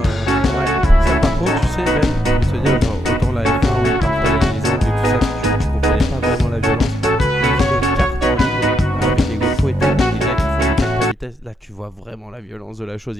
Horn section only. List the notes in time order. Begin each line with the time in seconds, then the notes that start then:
0.28 C#4
0.45 A3 C#4 F#4
0.84 A3 C#4 E4
1.25 E4
1.48 F#3 B3 D#4
3.46 C#4
3.62 A3 C#4 F#4
4.01 A3 C#4 E4
4.41 F#4
4.65 B3 D#4 G#4
7.03 A4
7.19 F#4 B4
7.58 C#5
7.81 C#5
7.97 F#4 C#5
8.21 C#5
8.38 D#4 F#4 B4
8.79 B3 D#4 F#4
9.82 C#4
10.00 F#4
10.23 A3 C#4 E4
10.80 A3 C#4 F#4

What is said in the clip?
euh, ouais. Ça, par contre, temps, tu sais, euh, même pour te dire, genre, autant la F1, oui, parfois les, les angles et tout ça, tu, tu comprenais pas vraiment la violence. Les vidéos de cartes en ligne, euh, avec les GoPro et tout, les gars qui font du kart à vitesse, là, tu vois vraiment la violence de la chose.